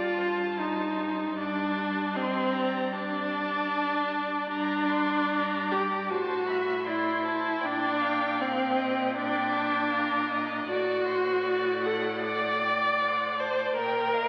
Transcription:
0.00 4.46 G2 medium
0.00 0.61 F4 loud
0.00 0.19 D5 medium
0.00 1.34 A5 medium
0.18 1.36 C5 medium
0.59 1.37 D#4 medium
1.35 2.17 D4 loud
1.35 2.15 D5 medium
1.35 2.17 A5 medium
2.14 2.95 C4 loud
2.14 2.55 D#5 medium
2.14 2.54 C6 medium
2.52 6.11 D5 medium
2.52 2.95 A#5 medium
2.93 4.49 D4 loud
2.93 4.50 A5 medium
4.49 6.11 G2 medium
4.49 5.73 D4 loud
4.49 4.91 A#5 medium
4.90 5.30 C6 medium
5.29 6.08 A#5 medium
5.71 6.11 G4 medium
6.09 7.61 A2 medium
6.09 6.86 F#4 medium
6.09 6.48 C5 medium
6.09 6.49 A5 medium
6.47 6.88 E5 medium
6.47 6.87 B5 medium
6.86 7.67 E4 medium
6.86 7.23 D5 medium
6.86 7.26 C6 medium
7.24 7.63 C5 medium
7.24 7.61 A5 medium
7.61 10.63 A#2 medium
7.61 8.01 D5 medium
7.61 7.99 G5 medium
7.66 8.42 D4 loud
8.00 8.42 F5 medium
8.00 8.39 G5 medium
8.38 9.16 C4 loud
8.38 8.78 F5 medium
8.38 9.15 G5 medium
8.76 9.16 D#5 medium
9.14 10.67 D4 loud
9.14 9.52 D5 medium
9.14 9.55 G5 medium
9.53 9.93 G5 medium
9.53 9.91 A5 medium
9.92 10.31 F5 medium
9.92 10.66 A#5 medium
10.30 10.70 D#5 medium
10.67 13.71 A2 medium
10.67 11.87 F#4 loud
10.67 11.06 D5 medium
11.05 11.46 C5 medium
11.05 11.47 C5 medium
11.44 11.83 D5 medium
11.44 13.03 D5 medium
11.83 12.25 A4 medium
11.83 12.23 F#5 medium
12.24 13.41 D5 loud
12.24 12.66 F#5 medium
12.64 13.01 G5 medium
13.00 13.40 C5 medium
13.00 13.38 F#5 medium
13.39 13.75 C5 loud
13.39 13.79 D5 medium
13.39 13.75 A5 medium
13.75 14.29 A#2 medium
13.75 14.29 A#4 loud
13.75 14.15 G5 medium
13.75 14.14 G5 medium
14.13 14.29 D#5 medium
14.13 14.29 F5 medium

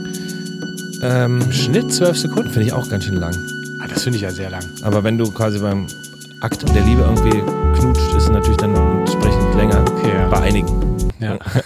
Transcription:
0.00 1.51 E3 medium
0.00 1.52 F#3 medium
0.00 1.53 A3 medium
0.00 1.54 C#4 medium
0.00 1.54 F#4 medium
0.00 6.68 F#6 medium
0.14 shaker medium
0.29 shaker soft
0.46 shaker soft
0.62 high bongo medium
0.78 shaker medium
0.93 shaker medium
1.10 shaker soft
1.41 high bongo medium
1.41 shaker medium
1.52 6.61 D3 medium
1.52 6.63 A3 medium
1.52 6.63 B3 medium
1.57 6.64 C#4 medium
1.57 6.65 F#4 medium
1.57 shaker medium
1.73 shaker soft
2.05 shaker medium
2.20 shaker medium
2.37 high bongo medium
2.37 shaker soft
2.69 shaker medium
2.84 shaker soft
3.01 shaker soft
3.16 high bongo medium
3.33 shaker medium
3.48 shaker medium
3.65 shaker soft
3.96 high bongo medium
3.96 shaker medium
4.12 shaker medium
4.29 shaker soft
4.61 shaker medium
4.77 shaker medium
4.92 high bongo medium
4.92 shaker soft
5.25 shaker medium
5.41 shaker soft
5.57 shaker soft
5.71 high bongo medium
5.89 shaker medium
6.04 shaker medium
6.21 shaker soft
6.51 high bongo medium
6.51 shaker medium
6.63 7.08 D2 loud
6.63 8.70 D3 medium
6.63 8.71 F#3 medium
6.63 8.72 A3 medium
6.63 kick loud
6.67 8.73 C#4 medium
6.67 7.13 F#4 medium
6.67 8.74 F#4 loud
6.67 closed hi-hat medium
6.67 mid tom medium
6.67 crash loud
6.67 shaker medium
6.85 shaker soft
7.16 7.27 A1 medium
7.16 7.91 A4 medium
7.16 shaker medium
7.31 cross-stick loud
7.31 closed hi-hat medium
7.31 shaker medium
7.48 high bongo medium
7.48 shaker soft
7.62 8.04 D2 medium
7.79 kick loud
7.79 shaker medium
7.93 8.54 A4 medium
7.93 closed hi-hat medium
7.93 shaker medium
8.11 8.34 D2 medium
8.11 closed hi-hat soft
8.11 shaker soft
8.26 kick loud
8.26 high bongo medium
8.43 8.54 D2 loud
8.43 shaker medium
8.58 9.08 A4 loud
8.58 cross-stick loud
8.58 closed hi-hat medium
8.58 shaker medium
8.73 8.87 D2 loud
8.73 9.18 E3 loud
8.73 9.18 F#3 medium
8.73 9.19 A3 medium
8.73 9.19 C#4 medium
8.73 9.20 F#4 loud
8.73 closed hi-hat soft
8.73 mid tom medium
8.73 shaker soft
9.06 9.56 B4 loud
9.06 closed hi-hat soft
9.06 high bongo medium
9.06 shaker medium
9.19 9.64 F#1 loud
9.19 11.10 E3 medium
9.19 11.10 F#3 medium
9.19 11.10 A3 medium
9.19 kick loud
9.19 closed hi-hat medium
9.19 mid tom medium
9.23 11.10 C#4 medium
9.23 11.10 F#4 loud
9.23 shaker medium
9.40 shaker soft
9.55 10.82 A4 loud
9.72 9.83 C#2 medium
9.72 shaker medium
9.87 cross-stick loud
9.87 closed hi-hat medium
9.87 shaker medium
10.04 high bongo loud
10.04 shaker soft
10.18 10.60 F#1 medium
10.18 kick medium
10.35 kick loud
10.35 shaker medium
10.51 closed hi-hat medium
10.51 shaker medium
10.67 10.90 F#1 medium
10.67 closed hi-hat soft
10.67 shaker soft
10.82 mid tom medium
10.82 high bongo medium
10.99 11.10 F#1 loud
10.99 shaker medium

